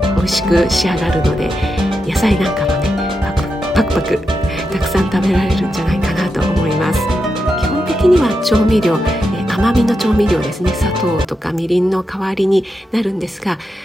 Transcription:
Already playing: A2
0.02 G3 C4 E4 C5 E5 A5, kick, cross-stick
0.17 E3, kick, closed hi-hat
0.31 A4 C5 E5 A5, cross-stick, closed hi-hat
0.43 G3 C4 E4 G4 A4 C5 E5 A5, closed hi-hat
0.55 C5 E5 A5, kick, cross-stick, closed hi-hat
0.70 D3 A3 C4 D4 F#4 C5 D5 F#5, kick, cross-stick, closed hi-hat
0.84 A3 C4 F#4 C5 D5 F#5
0.97 cross-stick, closed hi-hat
1.09 C5 D5 F#5, kick
1.23 A2 A3 C4 F#4, kick, cross-stick, closed hi-hat
1.38 C5 D5 F#5
1.50 D4 C5 D5 F#5, cross-stick, closed hi-hat
1.62 D4 F4 A#4 C5 D5 F#5, kick, closed hi-hat
1.77 G3 F4 A#4 D5 G5, kick, cross-stick, closed hi-hat
1.91 A#4 D5 G5, cross-stick, closed hi-hat
2.03 muted cavaquinho stroke, closed hi-hat
2.15 D4 F4 A#4 D5 G5, kick, cross-stick, closed hi-hat
2.31 D3 C5, kick, closed hi-hat
2.44 A#4 D5 G5, cross-stick
2.56 D4 F4 A#4 D5 G5, closed hi-hat
2.68 A#4 D5 E5 G5, kick, cross-stick, closed hi-hat
2.84 G3 F4 A#4 D5 G5, kick, cross-stick, closed hi-hat
2.97 D4 F4 A#4 D5 F5 G5
3.09 cross-stick, closed hi-hat
3.22 A#4 D5 G5, kick, closed hi-hat
3.37 D3 D4 F4 A#4, kick, cross-stick, closed hi-hat
3.50 A#4 D5 G5, closed hi-hat
3.62 F4 A#4 D5 G5, cross-stick, closed hi-hat
3.75 D4 G4 A#4 D5 E5 G5, kick
3.90 E3 G4 A#4 D5 E5, kick, cross-stick, closed hi-hat
4.04 A#4 D5 E5, cross-stick, closed hi-hat
4.16 muted cavaquinho stroke, closed hi-hat
4.28 D4 G4 A#4 D5 E5, kick, cross-stick
4.43 E3, kick, closed hi-hat
4.57 A#4 D5 E5, cross-stick, closed hi-hat
4.69 D4 G4 A#4 D5 E5, closed hi-hat
4.81 A#4 D5 E5, kick, cross-stick, closed hi-hat
4.96 A2 G3 C#4 E4 G4 A4 C#5 G5, kick, cross-stick, closed hi-hat
5.10 G3 C#4 E4 A4 C#5 G5
5.22 cross-stick, closed hi-hat
5.33 A4 C#5 G5, kick
5.50 E3 G3 C#4 E4, kick, cross-stick, closed hi-hat
5.63 A4 C#5 G5
5.74 G4 A4 C#5 G5, cross-stick, closed hi-hat
5.86 G3 C4 F4 A4 C#5 G5, kick, closed hi-hat
6.01 D3 F4 A4 C5 D5, kick, cross-stick, closed hi-hat
6.16 A4 C5 D5, cross-stick, closed hi-hat
6.28 muted cavaquinho stroke, closed hi-hat
6.40 G3 C4 F4 A4 C5 D5, kick, cross-stick, closed hi-hat
6.56 A2 A4, kick, closed hi-hat
6.69 A4 C5 D5, cross-stick
6.80 G3 C4 F4 A4 C5 D5, closed hi-hat
6.93 A4 B4 C5 D5, kick, cross-stick, closed hi-hat
7.07 B2 F#3 A3 D#4 A4 B4 D#5, kick, cross-stick, closed hi-hat
7.21 F#3 A3 D#4 A4 B4 D#5
7.35 cross-stick, closed hi-hat
7.45 A4 B4 D#5 F5, kick, closed hi-hat
7.62 F#2 F#3 A3 D#4 F5, kick, cross-stick, closed hi-hat
7.75 A4 B4 D#5, closed hi-hat
7.86 D#4 A4 B4 D#5, cross-stick, closed hi-hat
7.90 E5
7.98 A#3 D4 G4 A4 B4 D#5, kick
8.13 E3 G4 A#4 D5 E5, kick, cross-stick, closed hi-hat
8.28 A#4 D5 E5, cross-stick, closed hi-hat
8.40 muted cavaquinho stroke, closed hi-hat
8.52 A#3 D4 G4 A#4 C5 D5 E5, kick, cross-stick
8.68 E3, kick, closed hi-hat
8.81 A4 A#4 D5 E5, cross-stick, closed hi-hat
8.93 A#3 D4 G4 A4 A#4 D5 E5, closed hi-hat
9.05 A#4 D5 E5, kick, cross-stick, closed hi-hat
9.20 A2 G3 C#4 E4 G4 A4 C#5 G5, kick, cross-stick, closed hi-hat
9.34 G3 C#4 E4 A4 C#5 G5
9.48 cross-stick, closed hi-hat
9.58 A4 C#5 G5, kick
9.74 E3 G3 C#4 E4, kick, cross-stick, closed hi-hat
9.87 A4 C#5 G5
9.99 G4 A4 C#5 G5, cross-stick, closed hi-hat
10.11 C4 F4 A4 C#5 G5, kick, closed hi-hat
10.26 D3 F4 A4 C5 D5, kick, cross-stick, closed hi-hat
10.40 A4 C5 D5, cross-stick, closed hi-hat
10.52 muted cavaquinho stroke, closed hi-hat
10.64 C4 F4 A4 C5 D5, kick, cross-stick, closed hi-hat
10.81 A2 A4, kick, closed hi-hat
10.94 A4 C5 D5, cross-stick
11.06 C4 F4 A4 C5 D5, closed hi-hat
11.18 A4 C5 D5, kick, cross-stick, closed hi-hat

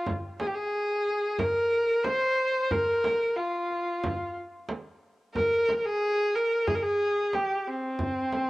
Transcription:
0.06 frame drum, tombak dum
0.40 G#4, tombak tek, frame drum
0.47 G4
0.54 G#4
1.06 tombak ka
1.39 A#4, tombak dum, frame drum
1.72 tombak ka
2.04 C5, tombak tek, frame drum
2.22 tombak ka
2.71 A#4, tombak dum, frame drum
3.04 tombak tek, frame drum
3.36 F4
3.71 tombak ka
4.04 frame drum, tombak dum
4.37 tombak ka
4.69 tombak tek, frame drum
4.86 tombak ka
5.35 A#4, tombak dum, frame drum
5.69 tombak tek, frame drum
5.77 A#4
5.85 G#4
6.35 A#4, tombak ka
6.67 G#4, frame drum, tombak dum
6.75 A#4
6.82 G#4
7.33 G4, tombak tek, frame drum
7.68 C4
7.99 frame drum, tombak dum
8.32 tombak tek, frame drum

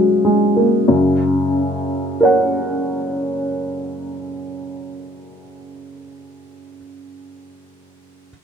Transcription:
Already playing: C#3 F#3 G#3 A#3 F#4
0.25 G#3
0.56 A#3
0.88 F#2 C#3
2.21 A#4 C#5
2.25 F#5

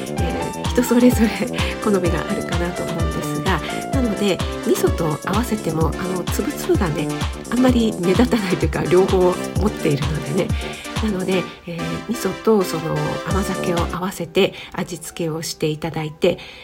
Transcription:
Already playing: F5
0.06 D2, shaker
0.17 E2 C4 D4 E4 G4 D5 G5, kick, closed hi-hat, shaker
0.30 shaker
0.40 A5, open hi-hat, shaker
0.53 E2, shaker
0.64 E3 C4 D4 E4 G4 A4 A#5, kick, clap, closed hi-hat, shaker
0.77 shaker
0.87 A5, open hi-hat, shaker
1.00 E2, clap, shaker
1.10 C4 D4 E4 G4 D5 G5, kick, closed hi-hat, shaker
1.24 G2, shaker
1.36 open hi-hat, shaker
1.47 E2, shaker
1.57 C2 C4 D4 E4 G4 C5 D5, kick, clap, closed hi-hat, shaker
1.71 shaker
1.82 C2, open hi-hat, shaker
1.94 shaker
2.04 D2 D4 G4 A#4 D5, kick, closed hi-hat, shaker
2.17 shaker
2.28 D2 E5, open hi-hat, shaker
2.41 shaker
2.51 C2 D4 G4 A#4 F5, kick, clap, closed hi-hat, shaker
2.65 shaker
2.75 D2 E5, open hi-hat, shaker
2.88 clap, shaker
2.98 D4 G4 A#4 D5, kick, closed hi-hat, shaker
3.11 D2, shaker
3.22 D3 D5, open hi-hat, shaker
3.35 shaker
3.46 D4 G4 A4, kick, clap, closed hi-hat, shaker
3.58 D2, shaker
3.68 A1 F5, open hi-hat, shaker
3.82 A#1, shaker
3.92 C2 C4 D4 E4 G4 D5 E5, kick, closed hi-hat, shaker
4.05 shaker
4.17 open hi-hat, shaker
4.28 shaker
4.39 C3 C4 D4 E4 G4 C5 D5, kick, clap, closed hi-hat, shaker
4.52 shaker
4.62 D5, open hi-hat, shaker
4.75 C2, clap, shaker
4.86 A1 E4 A4 C#5, kick, closed hi-hat, shaker
4.99 A1, shaker
5.11 open hi-hat, shaker
5.22 G1, shaker
5.34 E4 A4 E5, kick, clap, closed hi-hat, shaker
5.46 A1, shaker
5.57 C#2, open hi-hat, shaker
5.69 shaker
5.81 D2, kick, shaker
5.92 C4 F4 A4 D5, closed hi-hat, shaker
6.04 D2, open hi-hat, shaker
6.16 closed hi-hat, shaker
6.27 C2 C4 F4 A4 E5, kick, clap, shaker
6.40 closed hi-hat, shaker
6.51 D2, open hi-hat, shaker
6.63 clap, closed hi-hat, shaker
6.74 C4 F4 A4 C5, kick, shaker
6.86 D2, closed hi-hat, shaker
6.98 D3, open hi-hat, shaker
7.09 C4 F4 A4 D5, closed hi-hat, shaker
7.21 kick, clap, shaker
7.33 D2, closed hi-hat, shaker
7.45 C2, open hi-hat, shaker
7.56 D2 C4 F4 A4 D5, closed hi-hat, shaker
7.68 E2, kick, shaker
7.80 closed hi-hat, shaker
7.92 open hi-hat, shaker
8.03 E2 C4 E4 G4 D5, closed hi-hat, shaker
8.15 E3, kick, clap, shaker
8.27 closed hi-hat, shaker
8.38 C4 E4 G4 A#4, open hi-hat, shaker
8.50 E2, clap, closed hi-hat, shaker
8.62 kick, shaker
8.74 G2, closed hi-hat, shaker
8.85 C4 E4 G4 D5, open hi-hat, shaker
8.97 E2, closed hi-hat, shaker
9.09 C2, kick, clap, shaker
9.20 C4 E4 G4 D5, closed hi-hat, shaker
9.32 C2, open hi-hat, shaker
9.44 closed hi-hat, shaker
9.56 D2, kick, shaker
9.67 A#3 D4 G4 D5, closed hi-hat, shaker
9.79 D2, open hi-hat, shaker
9.91 closed hi-hat, shaker
10.03 C2 A#3 D4 G4 D5, kick, clap, shaker
10.15 closed hi-hat, shaker
10.26 D2, open hi-hat, shaker
10.38 clap, closed hi-hat, shaker
10.49 A#3 D4 G4 F5, kick, shaker
10.61 D2, closed hi-hat, shaker
10.73 open hi-hat, shaker
10.85 A#3 D4 G4 D5, closed hi-hat, shaker
10.96 kick, clap, shaker
11.08 D2, closed hi-hat, shaker
11.20 A1, open hi-hat, shaker
11.32 A#1 A#3 D4 G4 D5, closed hi-hat, shaker
11.78 C4 E4 G4 D5
12.14 C4 E4 G4 D5
12.61 C4 E4 G4 C5
12.83 C5
12.96 C4 E4 G4 D5
13.30 D2 C4 D4 F4 A4 D5, kick, closed hi-hat, crash, shaker
13.42 shaker
13.54 D2, open hi-hat, shaker
13.66 shaker
13.77 C2 C4 D4 F4 A4 E5 F5, kick, clap, closed hi-hat, shaker
13.90 shaker

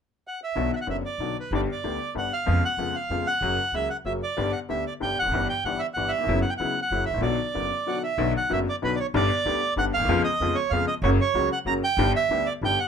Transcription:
0.28 F#5
0.44 E5
0.56 B1 B2 D3 F#3 B3 F#4
0.76 E5
0.81 F#5
0.87 F#1 F#2 D3 F#3 B3 F#4 E5
1.05 D5
1.18 B1 B2 D3 F#3 B3 F#4
1.40 B4
1.51 G1 G2 D3 G3 B3 G4 D5
1.72 D5
1.84 D2 D3 G3 B3 G4
2.15 G1 G2 D3 G3 B3 G4 F#5
2.33 F5
2.46 F2 C#3 F3 G#3 B3 F4
2.65 F#5
2.77 F2 C#3 F3 G#3 B3 F4
2.96 F5
3.09 F2 C#3 F3 G#3 B3 F4
3.27 F#5
3.41 F#1 F#2 C#3 F#3 A#3 F#4
3.72 C#2 C#3 F#3 A#3 F#4 E5
3.90 F#5
4.05 F#1 F#2 C#3 F#3 A#3 F#4 E5
4.23 D5
4.37 G1 G2 D3 G3 B3 G4
4.52 F#5
4.69 D2 D3 G3 B3 G4 E5
4.87 D5
5.00 G1 G2 D3 G3 B3 G4 G5
5.19 E1 E2 F#5
5.25 F1 F#1 F2
5.31 G1 F#2 G2 E3 G3 B3 G4
5.49 G5
5.64 G1 G2 E3 G3 B3 G4 F#5
5.79 E5
5.94 G1 G2 E3 G3 B3 G4 F#5
6.08 E5
6.18 D#2 E2
6.24 F#1 F2
6.28 F#2 C#3 F#3 B3 E4
6.42 F#5
6.50 G5
6.58 C#2 C#3 F#3 B3 E4 F#5
6.82 F#5
6.91 F#1 F#2 C#3 F#3 A#3 E4
7.06 E5
7.10 G#1 A1
7.17 A#1 D3
7.21 B1 B2 F#3 B3 F#4 D5
7.54 F#1 F#2 D3 F#3 B3 F#4
7.87 B1 B2 D3 F#3 B3 F#4 F#5
8.03 E5
8.18 B1 B2 D3 F#3 B3 F#4
8.37 F#5
8.50 F#1 F#2 D3 F#3 B3 F#4 E5
8.69 D5
8.82 B1 B2 D3 F#3 B3 F#4 B4
8.96 D5
9.00 C#5
9.14 G1 G2 D3 G3 B3 G4 D5
9.45 D2 D3 G3 B3 G4
9.76 G1 G2 D3 G3 B3 G4 F#5
9.94 D2 F5
10.00 D#2
10.04 E2 F2
10.09 F2 C#3 F3 G#3 B3 F4
10.24 D#5
10.40 F2 C#3 F3 G#3 B3 F4
10.55 C#5
10.71 F2 C#3 F3 G#3 B3 F4 F5
10.88 D#5
11.02 F#1 F#2 C#3 F#3 A#3 F#4 C#5
11.21 C#5
11.34 C#2 C#3 F#3 A#3 F#4
11.52 F#5
11.65 F#1 F#2 C#3 F#3 A#3 F#4 A#5
11.84 G5
11.97 G1 G2 D3 G3 B3 G4
12.16 E5
12.29 D2 D3 G3 B3 G4
12.46 D5
12.61 G1 G2 D3 G3 B3 G4 G5
12.79 F#5

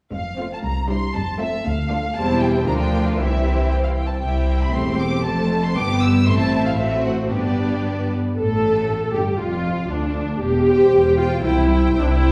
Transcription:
0.12 F1 F2 F5
0.38 A3 C4 F4 C5
0.53 A5
0.63 C2 A#5
0.89 G3 D4 E4 C5 C6
1.15 F1 F2 A5
1.39 A3 C4 F4 A4 E5
1.66 D2 F5
1.89 A3 D4 F4 A4
2.15 E1 E2 G3 C4 E4 C5 A5
2.41 G5
2.65 D2 F3 D4 F4 A#4 A#5
2.79 G5
3.06 F5
3.17 C2 E3 E4 G4 C5 E5
3.71 G5
3.84 F5
3.95 G5
4.06 A5
4.19 C2 E4 G4 E5 G5
4.23 C2 C4
4.61 B5
4.73 E1 E2 A3 G4 C5 C6
5.00 D6
5.24 F1 F2 A3 A4 C5 A5
5.64 C6
5.76 G1 G2 B3 G4 B4 D6
6.01 E6
6.27 A1 A2 A3 C4 E4 E5 C6
6.38 A5
6.65 F5
6.78 A1 A2 A3 C4 F#4 C5 E5
7.05 F#5
7.30 G1 G2 B3 D4 G4 B4 D5
8.36 A1 A2 A4
9.13 G1 G2 G4
9.38 F1 F2 F4
9.89 D2 D4
10.41 E1 E2 G4
10.67 C5 G5
10.92 E1 E2
11.17 F4 C5 G5
11.43 C2 E4 C5 G5
11.69 C5 G5
11.94 C2 E4
12.00 D4
12.08 E4
12.20 C5 G5

